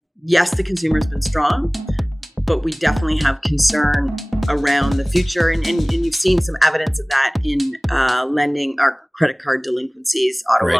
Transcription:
0.53 kick
0.77 open hi-hat
0.91 F#1, high tom
1.01 kick
1.15 F#1
1.26 F#1, open hi-hat
1.50 kick
1.64 F#1
1.74 open hi-hat, high tom
1.89 F#1
1.99 kick
2.23 open hi-hat
2.37 F#1
2.48 kick
2.72 open hi-hat
2.86 F#1, high tom
2.96 kick
3.11 F#1
3.21 F#1, open hi-hat
3.45 kick
3.59 F#1
3.70 open hi-hat, high tom
3.84 F#1
3.94 kick
4.08 high tom
4.18 open hi-hat
4.33 F#1, high tom
4.43 kick, shekere
4.57 shekere
4.67 open hi-hat, shekere
4.81 F#1, high tom, shekere
4.92 kick, shekere
5.06 F#1, shekere
5.16 F#1, open hi-hat, shekere
5.30 shekere
5.40 kick, shekere
5.54 F#1, shekere
5.64 open hi-hat, high tom, shekere
5.78 F#1, shekere
5.89 kick, shekere
6.03 shekere
6.13 open hi-hat, shekere
6.28 F#1, shekere
6.38 kick
6.62 open hi-hat
6.87 kick
7.11 open hi-hat
7.35 kick
7.60 open hi-hat
7.84 kick
8.09 open hi-hat

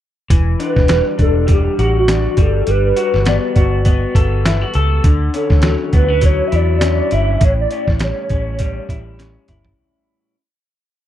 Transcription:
0.30 E1 E3, kick, closed hi-hat
0.60 D4, closed hi-hat
0.64 B4
0.76 E1, kick, snare
0.88 G3, snare, closed hi-hat
1.18 E1 D4 A4, kick, closed hi-hat
1.47 G3, kick, closed hi-hat
1.53 G4
1.79 A1 F#4, closed hi-hat
1.99 F#4
2.08 D4, snare, closed hi-hat
2.37 G1 G3, kick, closed hi-hat
2.41 A4
2.67 G1 G3 B4, closed hi-hat
2.96 F#4 B4, closed hi-hat
3.14 G1, snare
3.25 B3 D5, snare, closed hi-hat
3.56 G1 F#4, kick, closed hi-hat
3.85 B3, kick, closed hi-hat
4.15 G1 A4, kick, closed hi-hat
4.46 E4, snare, closed hi-hat
4.62 F#4
4.74 C#2 A4, closed hi-hat
5.04 D2 D3, kick, closed hi-hat
5.34 C#4 A4, closed hi-hat
5.50 D2, kick, snare
5.62 F#3, snare, closed hi-hat
5.93 D2 B3 B4, kick, closed hi-hat
6.08 C#4
6.21 F#3 C#5, kick, closed hi-hat
6.48 E5
6.52 E2 E4 D5, closed hi-hat
6.81 C#4, snare, closed hi-hat
7.11 G1 E4 E5, closed hi-hat
7.41 A1 A2 C#5, kick, closed hi-hat
7.61 D5
7.71 C#4, closed hi-hat
7.75 D5
7.88 A1, kick, snare
8.00 G3, snare, closed hi-hat
8.04 C#5
8.30 A1 C#4, kick, closed hi-hat
8.59 G3, kick, closed hi-hat
8.89 A1 E4, kick, closed hi-hat
9.19 C#4, snare, closed hi-hat
9.48 G1 E4, closed hi-hat, mid tom
9.65 floor tom

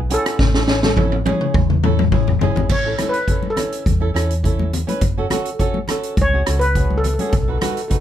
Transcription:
Already playing: B1 B4
0.10 B3 C#4 E4 G#4 A4, closed hi-hat
0.26 cross-stick, closed hi-hat
0.39 A1, kick, snare
0.54 C#4 E4 A4, snare
0.68 C#4 E4 A4, snare
0.83 C#4 E4 A4, snare, high conga, low conga
0.97 C#4 E4 A4, kick, high tom
1.12 high tom
1.25 C#4 E4 G#4, high tom, high conga, low conga
1.41 mid tom
1.54 E2, kick, mid tom, high conga
1.70 mid tom
1.83 C#4 E4 A4, mid tom
1.99 mid tom, high conga
2.12 C#4 E4 G#4, kick, mid tom
2.27 E1, floor tom, high conga
2.41 F#1 C#4 E4 G#4, floor tom, low conga
2.56 G#1, floor tom, low conga
2.69 A1 C#5, kick, crash, low conga
2.85 C#4 E4 A4
2.98 C#4 E4 A4, cross-stick, closed hi-hat, high conga, low conga
3.09 B4
3.13 closed hi-hat
3.28 C#4 E4 A4, kick, closed hi-hat
3.43 high conga
3.50 A4
3.56 C#4 E4 A4, cross-stick, closed hi-hat, low conga
3.72 closed hi-hat
3.86 E2, kick, closed hi-hat, high conga
4.00 C#4 E4 A4
4.14 E2 C#4 E4 A4, cross-stick, closed hi-hat
4.31 closed hi-hat
4.43 C#4 E4 A4, kick, closed hi-hat
4.59 high conga
4.73 closed hi-hat, low conga
4.87 C#4 E4 B4, closed hi-hat, high conga
5.01 F#1, kick, closed hi-hat, low conga
5.17 C#4 F#4 A4
5.30 C#4 F#4 A4, cross-stick, closed hi-hat, high conga, low conga
5.45 closed hi-hat
5.59 C#4 F#4 A4, kick, closed hi-hat
5.74 high conga
5.88 C#4 F#4 A4, cross-stick, closed hi-hat, low conga
6.03 closed hi-hat
6.17 C#2, kick, closed hi-hat, high conga
6.22 C#5
6.33 C#4 F#4 G#4
6.46 C#2 C#4 F#4 A4, cross-stick, closed hi-hat
6.59 B4, closed hi-hat
6.75 C#4 F#4 G#4, kick, closed hi-hat
6.90 high conga
6.98 A4
7.04 A4, closed hi-hat, low conga
7.14 A4
7.19 C#4 F#4 G#4 A4, closed hi-hat, high conga
7.29 B1 A4, kick, closed hi-hat, low conga
7.37 A4
7.43 A4
7.48 D#4 F#4 A4 B4
7.58 D#4 F#4 A4, cross-stick, closed hi-hat
7.62 A4 B4, high conga, low conga
7.74 A4, closed hi-hat
7.81 A4
7.88 D#4 F#4 A4 B4, kick, closed hi-hat
7.96 A4

